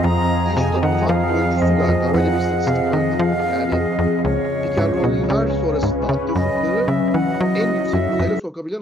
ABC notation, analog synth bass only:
X:1
M:4/4
L:1/8
Q:1/4=114
K:Fphr
V:1 name="Analog synth bass" clef=bass
F,, z C, E, F, z F,, F,, | F,, z C, E, F, z F,, F,, | D,, z A,, _C, D, z A,, D, | [K:F#dor] F,, z C, E, F, z F,, F,, |]